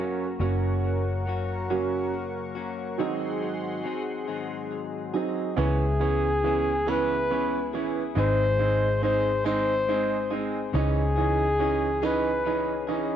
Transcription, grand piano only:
Already playing: F#3 A#3 C#4
0.40 F#3 A#3 C#4
1.70 F#3 A#3 C#4
2.98 F#3 C4 D#4
5.14 F#3 C4 D#4
5.57 E3 B3 C#4
6.00 E3 B3 C#4
6.44 E3 B3 C#4
6.87 E3 B3 C#4
7.30 E3 B3 C#4
7.74 E3 B3 C#4
8.15 G#3 C4 D#4
8.59 G#3 C4 D#4
9.02 G#3 C4 D#4
9.46 G#3 C4 D#4
9.89 G#3 C4 D#4
10.31 G#3 C4 D#4
10.74 E3 C#4 D#4
11.18 E3 C#4 D#4
11.59 E3 C#4 D#4
12.03 E3 C#4 D#4
12.46 E3 C#4 D#4
12.88 E3 C#4 D#4

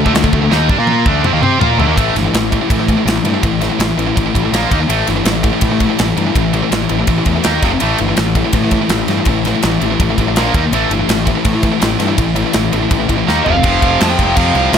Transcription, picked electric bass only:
0.06 D2
0.14 D2
0.24 D2
0.33 D2
0.41 D2
0.51 D#2
0.69 G2
0.79 A#2
1.06 D2
1.25 F2
1.34 D#2
1.42 C3
1.60 A#2
1.78 D2
1.87 D#2
1.98 A1
2.15 G1
2.34 A1
2.70 A2
3.06 A1
3.23 G2
3.43 A1
3.79 A1
3.97 A1
4.17 A1
4.35 A1
4.53 A#1
4.72 D#2
4.89 A1
5.08 G1
5.25 A1
5.62 A2
6.00 A1
6.17 G2
6.36 A1
6.72 A1
6.90 A1
7.07 A1
7.26 E2
7.46 D#2
7.63 F1
7.82 A1
8.00 G1
8.18 A1
8.53 A2
8.89 A1
9.07 G2
9.26 A1
9.64 A1
9.81 A1
10.00 A1
10.18 A1
10.36 A#1
10.54 D#2
10.72 A1
10.90 G1
11.08 A1
11.45 A2
11.82 A1
12.00 G2
12.18 A1
12.54 A1
12.73 A1
12.91 A1
13.10 A1
13.28 D#2
13.47 F1
13.64 F1
13.82 F1
14.02 F2
14.19 F1
14.37 F2
14.55 C2
14.73 C2

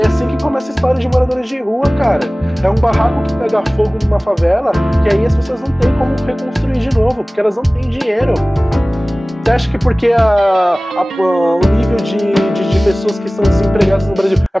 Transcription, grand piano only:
0.02 A3 C4 E4 F4
1.83 F3 A3 C4 D4
2.91 F3 A3 C4 D4
3.01 E4
4.73 F3 A3 C4 E4
5.82 F3 A3 C4 D4
8.20 D4 F4
8.37 E4 G4
8.57 F4 A4
8.72 E3 G3 B3 C#4
11.61 G3 A3 D4 E4
12.34 G3 A3 D4 E4
13.42 G3 A3 D4 E4

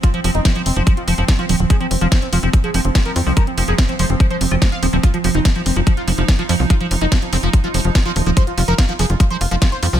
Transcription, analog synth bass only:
0.24 F1
0.35 F1
0.66 F1
0.76 F1
1.08 F1
1.18 F1
1.49 D#1
1.60 D#1
1.91 F1
2.01 F1
2.33 F1
2.43 F1
2.74 F1
2.85 F1
3.16 F2
3.26 C2
3.58 F1
3.68 F1
3.99 F1
4.10 F1
4.41 F1
4.51 F1
4.83 D#1
4.93 D#1
5.24 F1
5.35 F1
5.66 F1
5.76 F1
6.08 F1
6.18 F1
6.49 F2
6.60 C2
6.91 F1
7.01 F1
7.33 F1
7.43 F1
7.74 F1
7.85 F1
8.16 D#1
8.26 D#1
8.58 F1
8.68 F1
8.99 F1
9.10 F1
9.41 F1
9.51 F1
9.83 F2
9.93 C2

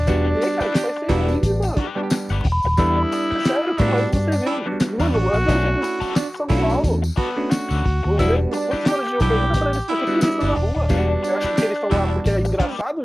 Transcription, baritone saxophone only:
0.42 D4
0.61 E4
0.75 G4
1.09 E4
1.76 D4
3.12 D4
3.31 E4
3.45 G4
3.78 E4
4.46 E4
4.99 D4
5.81 E4
6.00 F#4
6.16 D4
6.49 E4
7.17 F#4
8.51 D4
8.72 E4
8.87 G4
9.21 E4
9.88 E4
10.40 D4
11.24 D4
11.43 E4
11.58 G4
11.91 E4
12.59 D4

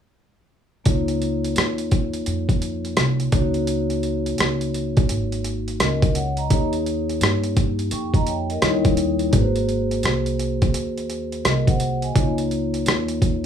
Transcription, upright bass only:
0.86 C#2
1.56 D#2
2.27 F2
2.97 C2
3.33 C#2
4.39 C#2
5.10 G#1
5.80 C#2
6.51 D#2
7.21 G2
7.92 F2
8.62 D#2
9.33 G#1
10.04 C2
10.74 D#2
11.45 C2
12.16 C#2
12.86 D#2

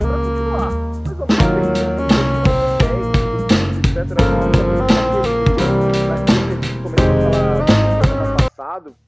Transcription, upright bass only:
0.00 C#2
0.70 D#2
1.40 D#2
2.10 C2
2.81 A#1
3.50 F#1
4.19 G1
4.89 A#1
5.59 C2
6.29 E1
6.98 F1
7.68 G#1
8.39 A#1

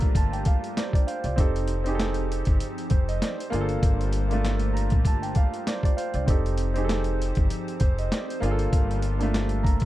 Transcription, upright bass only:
0.02 A#1
0.15 G1
1.24 C2
1.38 F1
2.47 G1
2.91 F1
3.52 G1
3.83 G1
4.92 A#1
5.05 G1
6.14 C2
6.28 F1
7.37 G1
7.81 F1
8.42 G1
8.73 G1
9.82 A#1

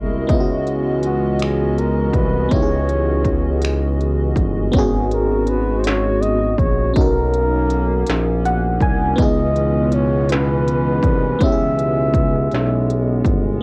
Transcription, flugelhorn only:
Already playing: E4
1.06 F#4
1.42 G#4
1.79 A#4
2.15 B4
2.52 C#5
5.14 A#4
5.49 B4
5.80 C5
5.85 C#5
6.22 D#5
6.59 C#5
6.96 A#4
9.21 D#5
9.94 C#5
10.32 B4
11.44 E5

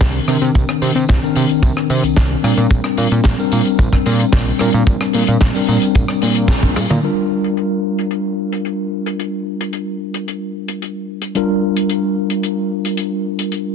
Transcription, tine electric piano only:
Already playing: D#3 C4 D4 A#4
0.27 D#3 C4 D4 A#4
1.22 D#3 C4 D4 A#4
2.43 G3 C4 D4 A#4
3.38 G3 C4 D4 A#4
4.59 G3 C4 D4 A#4
5.54 G3 C4 D4 A#4
7.03 G3 D4 F4 A#4
11.35 G3 D4 F4 A#4

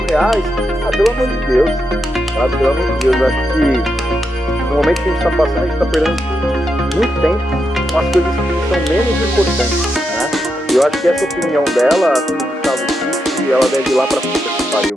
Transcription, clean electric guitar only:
Already playing: C5
0.93 D#5
2.15 F4
3.13 D#4
3.86 F4
4.84 D#4
6.06 G#4
7.03 G#4
7.76 F4
8.74 C#4
9.96 D#4
10.93 C#4
11.67 D#4
12.64 C#4
13.86 G#4
14.84 A#4

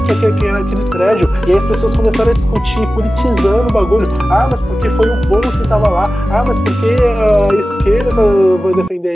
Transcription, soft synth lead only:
Already playing: C#5
0.71 B4
0.92 A#4
1.33 C#5
2.56 F#5
2.97 E5
4.00 D5
4.20 C#5
4.61 B4
5.44 D5
5.64 C#5
5.84 D5
6.26 C#5
7.29 B4
7.50 A#4
7.90 C#5

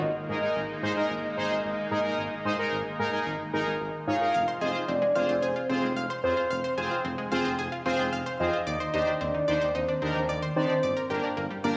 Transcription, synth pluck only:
4.34 F5
4.48 C5
4.61 G#4
4.75 F4
4.88 C4
5.02 G#3
5.15 F5
5.29 C5
5.42 G#4
5.56 F4
5.70 C4
5.83 G#3
5.96 F5
6.10 C5
6.37 F4
6.51 F5
6.64 C5
6.78 G#4
6.91 F4
7.05 C4
7.18 G#3
7.32 F5
7.45 C5
7.59 G#4
7.72 F4
7.86 C4
7.99 G#3
8.13 F5
8.26 C5
8.53 F4
8.67 D5
8.80 C5
8.94 D#4
9.07 D4
9.21 C4
9.34 D#3
9.48 D5
9.61 C5
9.75 D#4
9.89 D4
10.02 C4
10.15 D#3
10.29 D5
10.42 C5
10.70 D4
10.83 D5
10.97 A#4
11.10 G4
11.24 D4
11.37 A#3
11.51 G3
11.64 D5

